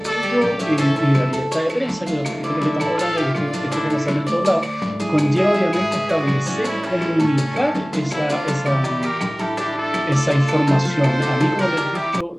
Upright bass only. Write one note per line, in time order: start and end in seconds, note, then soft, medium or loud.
0.00 0.38 D2 medium
0.42 1.28 A1 medium
1.34 1.85 E2 medium
1.89 2.75 D2 medium
2.81 3.32 A1 medium
3.35 4.21 A1 medium
4.27 4.78 D2 medium
4.82 5.68 G#1 medium
5.73 6.24 G#1 medium
6.28 7.14 A1 medium
7.19 7.71 A2 medium
7.75 8.60 D2 medium
8.67 9.18 E2 loud
9.21 10.07 A1 medium
10.12 10.64 D2 medium
10.67 11.53 D2 medium
11.59 12.10 E2 medium
12.14 12.21 A1 medium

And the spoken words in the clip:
aquello eh, y la libertad de prensa, que, lo, que, es lo que estamos hablando, que este, este tema sale en todos lados, conlleva obviamente establecer y comunicar esa... esa esa información. A mí, como les, dicho,